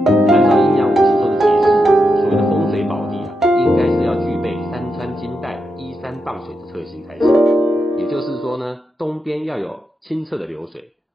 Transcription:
0.06 G#2 G3 C4 D#4 D#5
0.29 F4 F5
0.44 G#5
0.51 G4 G5
0.96 G4 G5
1.40 G#4 G#5
1.63 G#4 G#5
1.85 G4 G5
2.32 G#2 G3 C4
3.42 F4 F5
3.65 F2 D#3 A#3
7.20 A#3 D#4 F4
7.26 G4 C#5
7.35 D5

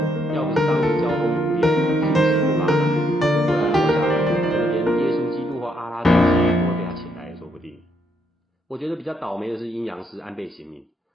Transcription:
Already playing: C5
0.02 D#3
0.16 A#3
0.30 D#4
0.42 G3
0.56 D3 A#4
0.70 A#3
0.83 F4 A4
0.96 F3
1.09 D3 F4
1.23 A#3
1.36 F4
1.50 F3
1.63 D#3 A#4
1.76 C4
1.89 D#4
2.02 G3
2.15 D#3 C5
2.29 A3
2.42 C4
2.56 F3
2.68 D3 A#4
2.82 A#3
2.96 F4
3.09 F3
3.21 D3 D5
3.35 A#3
3.48 F4
3.62 G#3
3.74 D#3 G4
3.88 A#3 A#4
4.02 G4 C5
4.10 D5
4.16 G3 C5
4.27 F3 D5
4.35 C5
4.43 D#4 D5
4.51 C5
4.58 F4
4.72 A3
4.86 A#3 D4 F4 A#4
6.05 A#1 F2 F3 A#3 D4 F4

